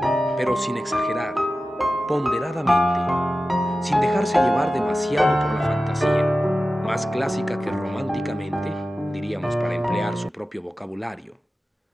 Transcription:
0.02 C3 D5 D#5 A#5
0.47 G3 C6
0.91 D#4 D6
1.36 G4 D#6
1.79 C5 C6
2.23 G4 D#6
2.65 F2 F5 G#5 D6
3.07 C3 C6
3.50 F3 A#5
3.92 G#3 G#5
4.34 C4 C5 F5 G#5
4.78 G#3
5.18 D2 A4 C5 F#5
5.60 A2 E5
6.01 D3 F#4 A4 D5
6.44 F#3
6.85 A3
7.26 F#3
7.67 G2
8.09 D3 G5
8.53 G2 G5
8.98 D3
9.43 A#2 D5
9.84 A#5
9.89 F3

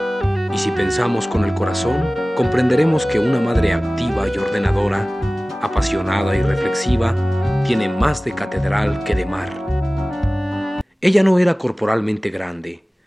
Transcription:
Already playing: G3 B3 E4 G4 B4
0.21 G2 G4
0.36 F#4
0.48 G3 B3 D4 G4
0.75 D2 F#4
1.03 G3 B3 D4 G4
1.32 F#2 E4
1.60 F#3 A#3 C#4 E4 F#4
1.88 C#2 F#4
2.02 A#4
2.15 F#3 A#3 C#4 F#4 A#4
2.42 F#2 F#4
2.70 F#3 A#3 C#4 F#4 A#4
2.92 C#5
2.97 C#2 B4
3.25 F#3 A#3 C#4 F#4 A#4
3.52 E2 E4, kick
3.69 snare
3.80 G3 B3 E4, snare
3.84 E4 G4
3.97 snare
4.09 B1 G4, snare
4.24 B4, snare
4.37 G3 B3 E4 G4 B4, snare
4.51 snare
4.64 G2 G4, kick
4.79 F#4, snare
4.92 G3 B3 D4 G4, snare
5.07 snare
5.21 G2 F#4, snare
5.36 snare
5.48 G3 B3 D4 G4, snare
5.63 snare
5.70 F#4
5.77 F#2 E4, kick
6.03 F#3 A#3 C#4 E4 F#4, snare
6.20 snare
6.30 F#4, snare
6.34 C#2
6.45 A#4, snare
6.56 A#4
6.60 F#3 A#3 C#4 F#4
6.74 snare
6.84 F#4
6.88 F#2, kick
6.99 E4
7.13 F#3 F#4, snare
7.17 A#3 C#4 F#4
7.30 snare
7.42 C#2 G4, snare
7.60 snare
7.71 F#3 A#3 C#4 F#4, snare
8.00 F#2, kick
8.28 F#3 A#3 C#4 F#4, snare
8.56 C#2, snare
8.71 snare
8.83 F#3 A#3 C#4 E4 F#4, snare
8.99 snare
9.11 F#2 F#4, kick
9.26 D4
9.40 F#3 A#3 C#4 E4 F#4, snare
9.68 C#2 F#4, snare
9.82 E4, snare
9.97 F#3 A#3 C#4 F#4, snare
10.11 D4, snare
10.23 G2, kick
10.51 G3 B3 D4 G4

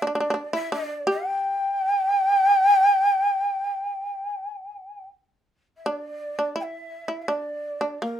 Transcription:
0.02 D4 D5 E5
0.07 D4
0.15 D4
0.20 D4
0.30 D4
0.53 E4 E5
0.72 D4 D5
1.07 G4 G5
5.77 E5
5.86 D4 D5
6.39 D4
6.56 E4
6.60 E5 G5
7.08 E4
7.22 E5
7.28 D4
7.32 D5
7.81 D4
8.02 A#3 A#4

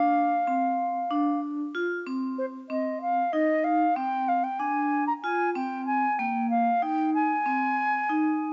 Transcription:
Already playing: D4 F5
0.47 C4
1.11 D4
1.75 F4
2.07 C4
2.38 C5
2.69 C4 D#5
3.01 F5
3.32 D#4 D#5
3.64 F5
3.95 C4 G5
4.28 F5
4.43 G5
4.59 D4 G#5
5.07 A#5
5.22 F4 G#5
5.54 C4 G5
5.86 G#5
6.18 A#3 G5
6.50 F5
6.82 D#4 G5
7.14 G#5
7.46 C4
8.09 D#4

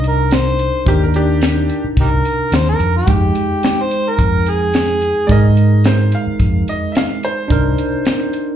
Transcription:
Already playing: C2 D4 D#4 A#4
0.04 closed hi-hat
0.08 A#4
0.31 C5, snare, closed hi-hat
0.59 closed hi-hat
0.86 D#2 D4 D#4 G4 A#4, kick, closed hi-hat
1.03 A#4
1.14 D4 G4, closed hi-hat
1.41 snare, closed hi-hat
1.69 closed hi-hat
1.84 muted fingered electric bass stroke
1.97 C2 D#4 G4 A#4, kick, closed hi-hat
2.25 closed hi-hat
2.52 D#2 C5, snare, closed hi-hat
2.69 A#4
2.80 F2, closed hi-hat
2.97 G4
3.07 F2 G#3 D#4 G5, kick, closed hi-hat
3.35 closed hi-hat
3.63 snare, closed hi-hat
3.82 C5
3.91 closed hi-hat
4.09 A#4
4.19 F2, kick, closed hi-hat
4.46 G#4, closed hi-hat
4.74 snare, closed hi-hat
5.01 closed hi-hat
5.27 G#2 G#3 D#4 D5, kick, closed hi-hat
5.31 A#4 D#5
5.57 closed hi-hat
5.84 C5, snare, closed hi-hat
6.12 F5, closed hi-hat
6.27 muted fingered electric bass stroke
6.40 F2, kick, closed hi-hat
6.68 D#5, closed hi-hat
6.92 E5, closed hi-hat
6.97 F5, snare
7.23 C5, closed hi-hat
7.48 C2 D4 D#4 A#4, kick, closed hi-hat
7.78 closed hi-hat
8.05 snare, closed hi-hat
8.33 closed hi-hat

